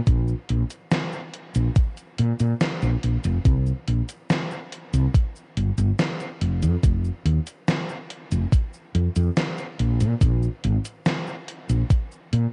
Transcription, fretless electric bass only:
0.07 0.33 A#1 loud
0.50 0.63 A#1 medium
1.56 1.68 A#1 medium
2.19 2.32 A#2 medium
2.40 2.53 A#2 medium
2.83 2.95 A#1 medium
3.04 3.16 A#1 medium
3.25 3.37 F1 loud
3.45 3.71 C2 loud
3.88 4.01 A#1 medium
4.94 5.06 C2 medium
5.57 5.70 G1 medium
5.78 5.91 G1 loud
6.41 6.64 F1 medium
6.62 6.75 F2 medium
6.83 7.09 F1 loud
7.25 7.38 D#2 medium
8.32 8.44 F1 medium
8.95 9.08 F2 medium
9.16 9.29 F2 medium
9.80 10.03 A#1 medium
10.01 10.14 A#2 medium
10.21 10.47 A#1 loud
10.65 10.77 G#1 medium
11.70 11.82 A#1 medium
12.33 12.46 A#2 medium

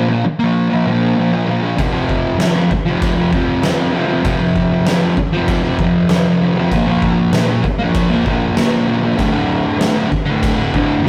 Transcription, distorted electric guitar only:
0.00 0.24 A#2 medium
0.00 0.13 F3 loud
0.09 0.24 A#3 medium
0.13 0.25 F3 medium
0.25 muted distorted electric guitar stroke soft
0.39 0.68 A#3 medium
0.44 0.74 F3 medium
0.69 0.89 A#3 medium
0.74 0.88 F3 medium
0.86 1.15 A#2 medium
0.86 1.18 F3 medium
0.91 1.19 A#3 medium
1.16 1.45 A#2 loud
1.16 1.35 F3 medium
1.20 1.31 A#3 loud
1.32 1.49 F3 medium
1.32 1.50 A#3 medium
1.46 1.76 A#2 medium
1.46 1.66 F3 medium
1.51 1.60 A#3 medium
1.62 1.76 A#3 medium
1.66 1.78 F3 medium
1.76 2.38 F2 medium
1.76 1.95 C3 medium
1.81 1.92 F3 loud
1.92 2.43 F3 medium
1.96 2.40 C3 medium
2.39 2.71 F2 loud
2.39 2.58 C3 loud
2.43 2.54 F3 loud
2.54 2.72 F3 medium
2.59 2.71 C3 medium
2.71 muted distorted electric guitar stroke soft
2.86 3.20 C3 medium
2.86 3.16 F3 medium
3.16 3.35 F3 medium
3.21 3.33 C3 soft
3.31 3.60 F2 medium
3.31 3.63 C3 medium
3.36 3.65 F3 medium
3.62 3.91 F2 loud
3.62 3.80 C3 loud
3.66 3.77 F3 loud
3.77 3.94 C3 medium
3.77 3.97 F3 medium
3.92 4.22 F2 medium
3.92 4.11 C3 medium
3.97 4.07 F3 medium
4.07 4.27 F3 medium
4.12 4.25 C3 medium
4.23 4.71 F2 medium
4.23 4.42 C3 loud
4.28 4.38 F3 loud
4.39 4.89 F3 medium
4.43 4.86 C3 medium
4.85 5.16 F2 loud
4.85 5.04 C3 loud
4.89 5.01 F3 loud
5.01 5.17 F3 medium
5.05 5.17 C3 medium
5.17 muted distorted electric guitar stroke soft
5.32 5.63 F3 medium
5.37 5.67 C3 medium
5.63 5.83 F3 medium
5.68 5.80 C3 medium
5.79 6.09 F2 medium
5.79 6.11 C3 medium
5.83 6.14 F3 medium
6.10 6.40 F2 loud
6.10 6.29 C3 loud
6.14 6.25 F3 loud
6.26 6.46 F3 medium
6.30 6.43 C3 medium
6.41 6.70 F2 medium
6.41 6.59 C3 medium
6.46 6.56 F3 medium
6.56 6.73 F3 medium
6.60 6.72 C3 medium
6.71 7.18 A#2 loud
6.71 6.91 F3 loud
6.76 6.86 A#3 loud
6.87 7.35 A#3 medium
6.91 7.34 F3 medium
7.32 7.63 A#2 loud
7.32 7.52 F3 loud
7.37 7.47 A#3 loud
7.48 7.64 A#3 medium
7.52 7.65 F3 medium
7.64 muted distorted electric guitar stroke medium
7.79 8.09 A#3 medium
7.83 8.14 F3 medium
8.10 8.29 A#3 medium
8.15 8.28 F3 medium
8.26 8.55 A#2 medium
8.26 8.58 F3 loud
8.30 8.59 A#3 medium
8.56 8.86 A#2 loud
8.56 8.75 F3 medium
8.60 8.70 A#3 loud
8.71 8.90 A#3 medium
8.76 8.89 F3 medium
8.87 9.16 A#2 medium
8.87 9.06 F3 medium
8.91 9.01 A#3 medium
9.02 9.16 A#3 medium
9.06 9.18 F3 medium
9.16 9.64 D2 medium
9.16 9.35 A2 loud
9.16 9.30 D3 loud
9.31 9.81 D3 medium
9.36 9.79 A2 medium
9.78 10.08 D2 loud
9.78 9.97 A2 loud
9.82 9.93 D3 loud
9.94 10.10 D3 medium
9.99 10.09 A2 medium
10.10 muted distorted electric guitar stroke medium
10.25 10.55 D3 medium
10.29 10.60 A2 medium
10.56 10.75 D3 medium
10.61 10.73 A2 medium
10.72 11.01 D2 medium
10.72 11.03 A2 medium
10.76 11.05 D3 loud
11.02 11.09 D2 loud
11.02 11.09 A2 loud

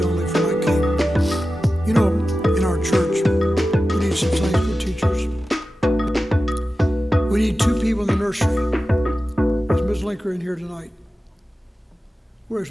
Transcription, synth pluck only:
0.35 0.56 G3 medium
0.35 0.56 D4 medium
0.35 0.56 E4 medium
0.35 0.56 B4 medium
0.67 0.88 G3 medium
0.67 0.88 D4 medium
0.67 0.88 E4 medium
0.67 0.89 B4 loud
1.15 1.37 G3 medium
1.15 1.37 D4 medium
1.15 1.37 E4 medium
1.15 1.37 B4 medium
1.96 2.40 G3 loud
1.96 2.41 D4 medium
1.96 2.41 E4 medium
1.96 2.41 B4 loud
2.44 2.66 G3 medium
2.44 2.66 D4 medium
2.44 2.66 E4 medium
2.44 2.66 B4 medium
2.93 3.14 G3 medium
2.93 3.14 D4 medium
2.93 3.14 E4 medium
2.93 3.14 B4 medium
3.25 3.46 G3 loud
3.25 3.46 D4 medium
3.25 3.47 E4 medium
3.25 3.47 B4 loud
3.74 3.95 G3 medium
3.74 3.95 D4 medium
3.74 3.95 E4 medium
3.74 3.95 B4 medium
4.54 4.75 A3 medium
4.54 4.75 D4 medium
4.54 4.75 F#4 medium
4.54 4.76 B4 loud
5.02 5.24 A3 medium
5.02 5.24 D4 medium
5.02 5.24 F#4 medium
5.02 5.24 B4 medium
5.83 6.27 A3 medium
5.83 6.28 D4 medium
5.83 6.28 F#4 medium
5.83 6.28 B4 loud
6.31 6.53 A3 medium
6.31 6.53 D4 medium
6.31 6.53 F#4 medium
6.31 6.53 B4 medium
6.79 7.01 A3 medium
6.79 7.01 D4 medium
6.79 7.01 F#4 medium
6.79 7.01 B4 medium
7.12 7.33 A3 loud
7.12 7.33 D4 medium
7.12 7.34 F#4 medium
7.12 7.34 B4 loud
7.60 7.82 A3 medium
7.60 7.82 D4 medium
7.60 7.82 F#4 medium
7.60 7.82 B4 medium
8.41 8.86 A3 loud
8.41 8.86 D4 medium
8.41 8.86 F#4 medium
8.41 8.86 B4 loud
8.89 9.11 A3 medium
8.89 9.11 D4 medium
8.89 9.11 F#4 medium
8.89 9.11 B4 medium
9.38 9.59 A3 medium
9.38 9.59 D4 medium
9.38 9.59 F#4 medium
9.38 9.59 B4 medium
9.69 9.94 A3 medium
9.69 9.94 D4 medium
9.69 9.94 F#4 medium
9.69 9.94 B4 loud

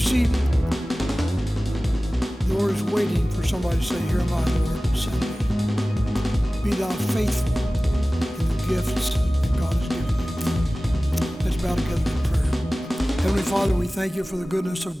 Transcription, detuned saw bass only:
0.00 0.14 G#1 medium
0.16 0.61 C#2 loud
0.63 0.71 E2 medium
1.00 1.17 G#1 medium
1.19 1.30 E2 loud
1.28 1.37 F#2 loud
1.38 1.64 G#1 medium
1.66 1.82 G#1 loud
1.84 2.11 G#1 loud
2.13 2.21 B1 medium
2.50 3.14 G#2 medium
3.16 3.61 G#1 loud
3.63 3.71 B1 medium
4.00 4.17 G#2 medium
4.19 4.67 B1 loud
4.65 4.74 D#1 medium
4.84 5.11 G#1 loud
5.12 5.21 B1 medium
5.50 6.14 G#2 medium
6.15 6.61 G#1 loud
6.62 6.71 B1 medium
7.00 7.17 G#2 medium
7.19 7.67 B1 loud
7.66 7.74 D#1 medium
7.84 8.11 C#2 loud
8.12 8.21 E2 medium
8.50 9.14 G#1 medium
9.15 9.61 C#2 loud
9.62 9.71 E2 medium
10.00 10.17 G#1 medium
10.19 10.67 E2 loud
10.66 10.74 G#1 medium
10.84 11.11 C#2 loud
11.12 11.21 E2 medium
11.50 12.14 G#1 medium
12.16 12.61 C#2 loud
12.62 12.71 E2 medium
13.00 13.17 G#1 medium
13.19 13.27 E2 loud
13.28 13.37 B1 medium
13.65 13.83 G#1 loud

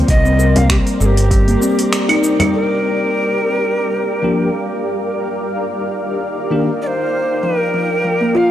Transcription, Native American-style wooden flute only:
0.10 0.58 D#5 medium
0.57 0.69 F5 medium
0.70 0.77 G4 loud
1.01 1.07 A4 medium
1.06 2.19 G4 medium
2.54 4.64 A#4 loud
6.82 6.88 D5 medium
6.87 7.45 C5 loud
7.44 8.38 A#4 medium
8.37 8.50 F5 medium

